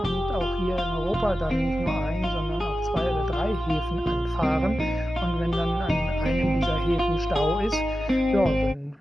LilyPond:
<<
  \new Staff \with { instrumentName = "Clean electric guitar" } { \time 4/4 \key f \minor \tempo 4 = 82 g'8 f'8 f'8 f'8 c'8 ees'8 f'8 aes'8 | g'8 f'8 f'8 f'8 c'8 ees'8 f'8 g'8 | ees'8 c'8 f'8 f'8 aes'8 ees'8 c'8 c'8 | }
  \new Staff \with { instrumentName = "FM bass" } { \clef bass \time 4/4 \key f \minor f,,4. f,,4 aes,,4. | bes,,4. bes,,8 c,8 bes,,4. | f,,8. aes,,2~ aes,,8. aes,,8 | }
>>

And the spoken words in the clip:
und auch hier in Europa dann nicht nur ein, sondern auch zwei oder drei Häfen anfahren. Und wenn dann an einem dieser Häfen Stau ist, ja, dann